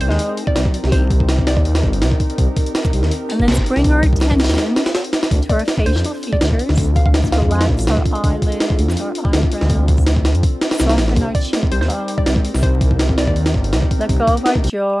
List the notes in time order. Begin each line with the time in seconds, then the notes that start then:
Already playing: C4 D#4 G4 A#4
0.01 C2 C5, open hi-hat
0.10 D#2 C5, snare
0.19 open hi-hat
0.37 open hi-hat
0.47 D5, kick
0.56 C2 D5, snare, open hi-hat
0.65 kick
0.74 open hi-hat
0.84 C2, snare
0.92 C5, kick, open hi-hat
1.10 kick, open hi-hat
1.20 kick
1.29 snare, open hi-hat
1.38 kick
1.47 C2 D5, snare, open hi-hat
1.57 D#2 D5, kick
1.65 open hi-hat
1.75 snare, open hi-hat
1.83 G1, kick
1.93 open hi-hat
2.02 C2, snare, open hi-hat
2.12 kick
2.20 kick, open hi-hat
2.30 closed hi-hat
2.38 C2, kick, open hi-hat
2.56 kick, open hi-hat
2.66 closed hi-hat
2.75 snare, open hi-hat
2.85 kick
2.93 C2, open hi-hat
3.03 D#2, snare
3.11 open hi-hat
3.30 open hi-hat
3.40 kick
3.48 C2, snare, open hi-hat
3.58 kick
3.66 open hi-hat
3.76 C2, snare
3.84 kick, open hi-hat
4.03 kick, open hi-hat
4.13 kick
4.21 snare, open hi-hat
4.31 kick
4.40 C2, snare, open hi-hat
4.45 snare, open hi-hat
4.49 D#2, snare, open hi-hat
4.54 snare, open hi-hat
4.58 snare, open hi-hat
4.76 snare, open hi-hat
4.86 snare, open hi-hat
4.95 snare, open hi-hat
5.04 open hi-hat
5.13 snare, open hi-hat
5.23 snare, open hi-hat
5.31 D2 C4 D4 F4 A4, kick, open hi-hat
5.49 D5, kick, open hi-hat
5.59 closed hi-hat
5.68 snare, open hi-hat
5.78 kick
5.86 D2 C5, open hi-hat
5.96 F2 C5, snare
6.04 open hi-hat
6.23 open hi-hat
6.32 D5, kick
6.41 D2, snare, open hi-hat
6.51 kick
6.59 open hi-hat
6.69 D2, snare
6.78 kick, open hi-hat
6.96 F5, kick, open hi-hat
7.06 F5, kick
7.14 snare, open hi-hat
7.24 kick
7.32 D2 F5, snare, open hi-hat
7.42 F2, kick
7.51 open hi-hat
7.61 snare, open hi-hat
7.69 A1, kick
7.79 open hi-hat
7.87 D2, snare, open hi-hat
7.97 kick
8.06 kick, open hi-hat
8.15 closed hi-hat
8.24 D2, kick, open hi-hat
8.42 kick, open hi-hat
8.52 closed hi-hat
8.60 snare, open hi-hat
8.70 kick
8.78 D2, open hi-hat
8.88 F2, snare
8.97 open hi-hat
9.15 open hi-hat
9.25 kick
9.33 D2, snare, open hi-hat
9.43 kick
9.52 open hi-hat
9.61 D2, snare
9.70 kick, open hi-hat
9.88 kick, open hi-hat
9.98 kick
10.06 snare, open hi-hat
10.16 kick
10.25 D2, snare, open hi-hat
10.35 F2, closed hi-hat
10.43 kick, open hi-hat
10.61 snare, open hi-hat
10.71 snare, open hi-hat
10.80 C2, snare, open hi-hat
10.89 snare, open hi-hat
10.98 A1, snare, open hi-hat
11.08 snare
11.16 C2 D#4 G4 A#4, kick, open hi-hat
11.35 D5, kick, open hi-hat
11.45 closed hi-hat
11.53 snare, open hi-hat
11.63 kick
11.71 C2 C5, open hi-hat
11.81 D#2 C5, snare
11.90 open hi-hat
12.08 open hi-hat
12.18 D5, kick
12.26 C2 D5, snare, open hi-hat
12.36 kick
12.45 open hi-hat
12.54 C2, snare
12.63 C5, kick, open hi-hat
12.81 kick, open hi-hat
12.91 kick
12.99 snare, open hi-hat
13.09 kick
13.18 C2 D5, snare, open hi-hat
13.27 D#2 D5, kick
13.36 open hi-hat
13.46 snare, open hi-hat
13.54 G1, kick
13.64 open hi-hat
13.73 C2, snare, open hi-hat
13.82 kick
13.91 kick, open hi-hat
14.01 closed hi-hat
14.09 C2, kick, open hi-hat
14.27 kick, open hi-hat
14.37 closed hi-hat
14.46 snare, open hi-hat
14.56 kick
14.64 C2, open hi-hat